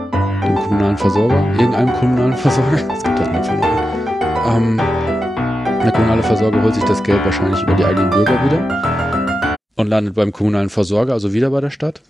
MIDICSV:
0, 0, Header, 1, 2, 480
1, 0, Start_track
1, 0, Tempo, 580271
1, 111, Time_signature, 2, 2, 24, 8
1, 7915, End_track
2, 0, Start_track
2, 0, Title_t, "Upright piano"
2, 0, Program_c, 0, 0
2, 0, Note_on_c, 0, 74, 78
2, 90, Note_off_c, 0, 74, 0
2, 104, Note_on_c, 0, 83, 100
2, 107, Note_on_c, 0, 43, 91
2, 110, Note_on_c, 0, 31, 83
2, 116, Note_on_c, 0, 71, 75
2, 299, Note_off_c, 0, 83, 0
2, 313, Note_off_c, 0, 43, 0
2, 314, Note_off_c, 0, 31, 0
2, 336, Note_off_c, 0, 71, 0
2, 348, Note_on_c, 0, 79, 98
2, 350, Note_on_c, 0, 55, 55
2, 355, Note_on_c, 0, 59, 53
2, 357, Note_on_c, 0, 62, 59
2, 357, Note_on_c, 0, 67, 74
2, 466, Note_off_c, 0, 67, 0
2, 466, Note_on_c, 0, 81, 87
2, 469, Note_off_c, 0, 79, 0
2, 476, Note_on_c, 0, 69, 69
2, 483, Note_off_c, 0, 55, 0
2, 486, Note_off_c, 0, 59, 0
2, 488, Note_off_c, 0, 62, 0
2, 593, Note_on_c, 0, 38, 81
2, 594, Note_on_c, 0, 50, 84
2, 757, Note_off_c, 0, 81, 0
2, 797, Note_off_c, 0, 38, 0
2, 798, Note_off_c, 0, 50, 0
2, 810, Note_off_c, 0, 69, 0
2, 831, Note_on_c, 0, 83, 99
2, 835, Note_on_c, 0, 55, 54
2, 840, Note_on_c, 0, 59, 58
2, 840, Note_on_c, 0, 62, 59
2, 841, Note_on_c, 0, 71, 73
2, 949, Note_off_c, 0, 71, 0
2, 952, Note_off_c, 0, 83, 0
2, 956, Note_on_c, 0, 81, 91
2, 966, Note_on_c, 0, 69, 74
2, 967, Note_off_c, 0, 55, 0
2, 970, Note_off_c, 0, 59, 0
2, 970, Note_off_c, 0, 62, 0
2, 1072, Note_off_c, 0, 69, 0
2, 1072, Note_on_c, 0, 79, 93
2, 1075, Note_off_c, 0, 81, 0
2, 1075, Note_on_c, 0, 31, 90
2, 1078, Note_on_c, 0, 43, 88
2, 1082, Note_on_c, 0, 67, 72
2, 1279, Note_off_c, 0, 31, 0
2, 1280, Note_off_c, 0, 43, 0
2, 1301, Note_off_c, 0, 79, 0
2, 1302, Note_off_c, 0, 67, 0
2, 1312, Note_on_c, 0, 81, 100
2, 1315, Note_on_c, 0, 55, 62
2, 1319, Note_on_c, 0, 59, 59
2, 1320, Note_on_c, 0, 62, 62
2, 1322, Note_on_c, 0, 69, 76
2, 1430, Note_off_c, 0, 69, 0
2, 1433, Note_off_c, 0, 81, 0
2, 1436, Note_on_c, 0, 79, 85
2, 1447, Note_off_c, 0, 55, 0
2, 1447, Note_on_c, 0, 67, 64
2, 1450, Note_off_c, 0, 59, 0
2, 1451, Note_off_c, 0, 62, 0
2, 1549, Note_on_c, 0, 78, 100
2, 1552, Note_off_c, 0, 67, 0
2, 1554, Note_on_c, 0, 38, 77
2, 1555, Note_off_c, 0, 79, 0
2, 1555, Note_on_c, 0, 50, 81
2, 1558, Note_on_c, 0, 66, 74
2, 1758, Note_off_c, 0, 38, 0
2, 1759, Note_off_c, 0, 50, 0
2, 1780, Note_off_c, 0, 66, 0
2, 1780, Note_off_c, 0, 78, 0
2, 1791, Note_on_c, 0, 76, 86
2, 1796, Note_on_c, 0, 55, 53
2, 1798, Note_on_c, 0, 59, 55
2, 1802, Note_on_c, 0, 62, 65
2, 1802, Note_on_c, 0, 64, 62
2, 1910, Note_off_c, 0, 64, 0
2, 1913, Note_off_c, 0, 76, 0
2, 1918, Note_on_c, 0, 78, 92
2, 1928, Note_off_c, 0, 55, 0
2, 1929, Note_off_c, 0, 59, 0
2, 1930, Note_on_c, 0, 66, 73
2, 1933, Note_off_c, 0, 62, 0
2, 2034, Note_off_c, 0, 66, 0
2, 2036, Note_off_c, 0, 78, 0
2, 2036, Note_on_c, 0, 79, 99
2, 2040, Note_on_c, 0, 28, 84
2, 2040, Note_on_c, 0, 40, 98
2, 2047, Note_on_c, 0, 67, 78
2, 2242, Note_off_c, 0, 28, 0
2, 2242, Note_off_c, 0, 40, 0
2, 2277, Note_on_c, 0, 55, 54
2, 2283, Note_on_c, 0, 59, 63
2, 2286, Note_on_c, 0, 64, 67
2, 2324, Note_off_c, 0, 79, 0
2, 2376, Note_off_c, 0, 67, 0
2, 2396, Note_on_c, 0, 81, 88
2, 2407, Note_on_c, 0, 69, 71
2, 2409, Note_off_c, 0, 55, 0
2, 2413, Note_off_c, 0, 59, 0
2, 2415, Note_off_c, 0, 64, 0
2, 2514, Note_off_c, 0, 69, 0
2, 2516, Note_off_c, 0, 81, 0
2, 2518, Note_on_c, 0, 79, 108
2, 2524, Note_on_c, 0, 35, 94
2, 2524, Note_on_c, 0, 47, 92
2, 2527, Note_on_c, 0, 67, 80
2, 2634, Note_off_c, 0, 67, 0
2, 2638, Note_off_c, 0, 79, 0
2, 2646, Note_on_c, 0, 76, 92
2, 2656, Note_on_c, 0, 64, 69
2, 2726, Note_off_c, 0, 35, 0
2, 2726, Note_off_c, 0, 47, 0
2, 2759, Note_off_c, 0, 64, 0
2, 2761, Note_on_c, 0, 78, 99
2, 2762, Note_off_c, 0, 76, 0
2, 2766, Note_on_c, 0, 55, 66
2, 2769, Note_on_c, 0, 59, 64
2, 2770, Note_on_c, 0, 66, 79
2, 2771, Note_on_c, 0, 64, 61
2, 2877, Note_off_c, 0, 66, 0
2, 2880, Note_off_c, 0, 78, 0
2, 2883, Note_on_c, 0, 79, 105
2, 2893, Note_on_c, 0, 67, 73
2, 2896, Note_off_c, 0, 55, 0
2, 2899, Note_off_c, 0, 59, 0
2, 2900, Note_off_c, 0, 64, 0
2, 2998, Note_off_c, 0, 67, 0
2, 2998, Note_on_c, 0, 81, 123
2, 3001, Note_off_c, 0, 79, 0
2, 3002, Note_on_c, 0, 39, 96
2, 3003, Note_on_c, 0, 51, 92
2, 3008, Note_on_c, 0, 69, 88
2, 3115, Note_off_c, 0, 69, 0
2, 3119, Note_off_c, 0, 81, 0
2, 3123, Note_on_c, 0, 78, 105
2, 3129, Note_on_c, 0, 66, 74
2, 3205, Note_off_c, 0, 39, 0
2, 3206, Note_off_c, 0, 51, 0
2, 3239, Note_off_c, 0, 66, 0
2, 3245, Note_on_c, 0, 57, 65
2, 3247, Note_on_c, 0, 59, 65
2, 3252, Note_on_c, 0, 66, 71
2, 3349, Note_off_c, 0, 78, 0
2, 3364, Note_on_c, 0, 79, 96
2, 3374, Note_on_c, 0, 67, 73
2, 3376, Note_off_c, 0, 57, 0
2, 3377, Note_off_c, 0, 59, 0
2, 3381, Note_off_c, 0, 66, 0
2, 3479, Note_off_c, 0, 67, 0
2, 3482, Note_off_c, 0, 79, 0
2, 3483, Note_on_c, 0, 78, 115
2, 3484, Note_on_c, 0, 39, 91
2, 3485, Note_on_c, 0, 51, 92
2, 3490, Note_on_c, 0, 66, 80
2, 3597, Note_off_c, 0, 66, 0
2, 3602, Note_off_c, 0, 78, 0
2, 3603, Note_on_c, 0, 83, 111
2, 3611, Note_on_c, 0, 71, 81
2, 3686, Note_off_c, 0, 39, 0
2, 3687, Note_off_c, 0, 51, 0
2, 3721, Note_on_c, 0, 57, 63
2, 3724, Note_on_c, 0, 59, 64
2, 3729, Note_on_c, 0, 66, 70
2, 3852, Note_off_c, 0, 57, 0
2, 3855, Note_off_c, 0, 59, 0
2, 3859, Note_off_c, 0, 66, 0
2, 3940, Note_off_c, 0, 71, 0
2, 3944, Note_off_c, 0, 83, 0
2, 3956, Note_on_c, 0, 79, 111
2, 3961, Note_on_c, 0, 28, 96
2, 3961, Note_on_c, 0, 40, 109
2, 3966, Note_on_c, 0, 67, 86
2, 4164, Note_off_c, 0, 40, 0
2, 4165, Note_off_c, 0, 28, 0
2, 4186, Note_off_c, 0, 67, 0
2, 4186, Note_off_c, 0, 79, 0
2, 4195, Note_on_c, 0, 76, 104
2, 4198, Note_on_c, 0, 55, 64
2, 4202, Note_on_c, 0, 59, 68
2, 4206, Note_on_c, 0, 64, 80
2, 4314, Note_off_c, 0, 64, 0
2, 4315, Note_on_c, 0, 78, 97
2, 4317, Note_off_c, 0, 76, 0
2, 4326, Note_on_c, 0, 66, 75
2, 4330, Note_off_c, 0, 55, 0
2, 4334, Note_off_c, 0, 59, 0
2, 4440, Note_on_c, 0, 35, 100
2, 4442, Note_on_c, 0, 47, 94
2, 4644, Note_off_c, 0, 35, 0
2, 4645, Note_off_c, 0, 47, 0
2, 4658, Note_off_c, 0, 66, 0
2, 4659, Note_off_c, 0, 78, 0
2, 4677, Note_on_c, 0, 79, 106
2, 4682, Note_on_c, 0, 55, 68
2, 4685, Note_on_c, 0, 59, 67
2, 4685, Note_on_c, 0, 67, 88
2, 4687, Note_on_c, 0, 64, 70
2, 4794, Note_off_c, 0, 67, 0
2, 4798, Note_off_c, 0, 79, 0
2, 4800, Note_on_c, 0, 78, 107
2, 4811, Note_on_c, 0, 66, 81
2, 4813, Note_off_c, 0, 55, 0
2, 4815, Note_off_c, 0, 59, 0
2, 4817, Note_off_c, 0, 64, 0
2, 4914, Note_on_c, 0, 76, 116
2, 4917, Note_off_c, 0, 66, 0
2, 4918, Note_on_c, 0, 40, 107
2, 4919, Note_off_c, 0, 78, 0
2, 4919, Note_on_c, 0, 28, 93
2, 4924, Note_on_c, 0, 64, 80
2, 5122, Note_off_c, 0, 40, 0
2, 5123, Note_off_c, 0, 28, 0
2, 5144, Note_off_c, 0, 76, 0
2, 5145, Note_off_c, 0, 64, 0
2, 5160, Note_on_c, 0, 78, 109
2, 5161, Note_on_c, 0, 55, 67
2, 5165, Note_on_c, 0, 59, 67
2, 5169, Note_on_c, 0, 64, 69
2, 5169, Note_on_c, 0, 66, 82
2, 5275, Note_off_c, 0, 66, 0
2, 5278, Note_off_c, 0, 64, 0
2, 5279, Note_off_c, 0, 78, 0
2, 5282, Note_on_c, 0, 76, 88
2, 5290, Note_on_c, 0, 64, 68
2, 5292, Note_off_c, 0, 55, 0
2, 5295, Note_off_c, 0, 59, 0
2, 5396, Note_off_c, 0, 64, 0
2, 5400, Note_off_c, 0, 76, 0
2, 5401, Note_on_c, 0, 35, 98
2, 5401, Note_on_c, 0, 47, 96
2, 5603, Note_off_c, 0, 35, 0
2, 5603, Note_off_c, 0, 47, 0
2, 5633, Note_on_c, 0, 83, 118
2, 5640, Note_on_c, 0, 55, 68
2, 5644, Note_on_c, 0, 59, 72
2, 5644, Note_on_c, 0, 71, 86
2, 5648, Note_on_c, 0, 64, 69
2, 5771, Note_off_c, 0, 55, 0
2, 5774, Note_off_c, 0, 59, 0
2, 5777, Note_off_c, 0, 64, 0
2, 5875, Note_on_c, 0, 50, 103
2, 5876, Note_on_c, 0, 38, 116
2, 6079, Note_off_c, 0, 50, 0
2, 6080, Note_off_c, 0, 38, 0
2, 6114, Note_off_c, 0, 83, 0
2, 6114, Note_on_c, 0, 55, 65
2, 6118, Note_on_c, 0, 62, 71
2, 6119, Note_on_c, 0, 65, 77
2, 6206, Note_off_c, 0, 71, 0
2, 6228, Note_on_c, 0, 88, 108
2, 6239, Note_on_c, 0, 76, 86
2, 6246, Note_off_c, 0, 55, 0
2, 6249, Note_off_c, 0, 62, 0
2, 6250, Note_off_c, 0, 65, 0
2, 6349, Note_on_c, 0, 43, 99
2, 6351, Note_on_c, 0, 31, 104
2, 6423, Note_off_c, 0, 88, 0
2, 6460, Note_off_c, 0, 76, 0
2, 6474, Note_on_c, 0, 86, 91
2, 6482, Note_on_c, 0, 74, 70
2, 6555, Note_off_c, 0, 43, 0
2, 6556, Note_off_c, 0, 31, 0
2, 6591, Note_off_c, 0, 74, 0
2, 6593, Note_on_c, 0, 88, 124
2, 6595, Note_off_c, 0, 86, 0
2, 6595, Note_on_c, 0, 55, 65
2, 6601, Note_on_c, 0, 62, 63
2, 6602, Note_on_c, 0, 76, 91
2, 6605, Note_on_c, 0, 65, 80
2, 6711, Note_off_c, 0, 76, 0
2, 6714, Note_off_c, 0, 88, 0
2, 6714, Note_on_c, 0, 86, 121
2, 6722, Note_on_c, 0, 74, 90
2, 6727, Note_off_c, 0, 55, 0
2, 6731, Note_off_c, 0, 62, 0
2, 6734, Note_off_c, 0, 65, 0
2, 6830, Note_off_c, 0, 74, 0
2, 6835, Note_off_c, 0, 86, 0
2, 6836, Note_on_c, 0, 91, 123
2, 6838, Note_on_c, 0, 28, 105
2, 6838, Note_on_c, 0, 40, 109
2, 6846, Note_on_c, 0, 79, 98
2, 7041, Note_off_c, 0, 28, 0
2, 7041, Note_off_c, 0, 40, 0
2, 7078, Note_on_c, 0, 55, 64
2, 7082, Note_on_c, 0, 60, 64
2, 7087, Note_on_c, 0, 64, 77
2, 7124, Note_off_c, 0, 91, 0
2, 7176, Note_off_c, 0, 79, 0
2, 7194, Note_on_c, 0, 89, 107
2, 7205, Note_on_c, 0, 77, 78
2, 7209, Note_off_c, 0, 55, 0
2, 7212, Note_off_c, 0, 60, 0
2, 7215, Note_off_c, 0, 64, 0
2, 7308, Note_on_c, 0, 88, 124
2, 7312, Note_off_c, 0, 77, 0
2, 7314, Note_on_c, 0, 28, 93
2, 7314, Note_on_c, 0, 40, 93
2, 7315, Note_off_c, 0, 89, 0
2, 7320, Note_on_c, 0, 76, 88
2, 7429, Note_off_c, 0, 76, 0
2, 7431, Note_off_c, 0, 88, 0
2, 7434, Note_on_c, 0, 89, 105
2, 7443, Note_on_c, 0, 77, 84
2, 7518, Note_off_c, 0, 28, 0
2, 7518, Note_off_c, 0, 40, 0
2, 7549, Note_on_c, 0, 88, 118
2, 7550, Note_off_c, 0, 77, 0
2, 7554, Note_off_c, 0, 89, 0
2, 7555, Note_on_c, 0, 55, 62
2, 7559, Note_on_c, 0, 60, 69
2, 7560, Note_on_c, 0, 64, 66
2, 7561, Note_on_c, 0, 76, 90
2, 7669, Note_off_c, 0, 76, 0
2, 7671, Note_off_c, 0, 88, 0
2, 7672, Note_on_c, 0, 89, 124
2, 7682, Note_on_c, 0, 77, 94
2, 7686, Note_off_c, 0, 55, 0
2, 7689, Note_off_c, 0, 60, 0
2, 7690, Note_off_c, 0, 64, 0
2, 7790, Note_off_c, 0, 77, 0
2, 7793, Note_off_c, 0, 89, 0
2, 7794, Note_on_c, 0, 90, 127
2, 7798, Note_on_c, 0, 50, 100
2, 7799, Note_on_c, 0, 38, 108
2, 7805, Note_on_c, 0, 78, 94
2, 7915, Note_off_c, 0, 38, 0
2, 7915, Note_off_c, 0, 50, 0
2, 7915, Note_off_c, 0, 78, 0
2, 7915, Note_off_c, 0, 90, 0
2, 7915, End_track
0, 0, End_of_file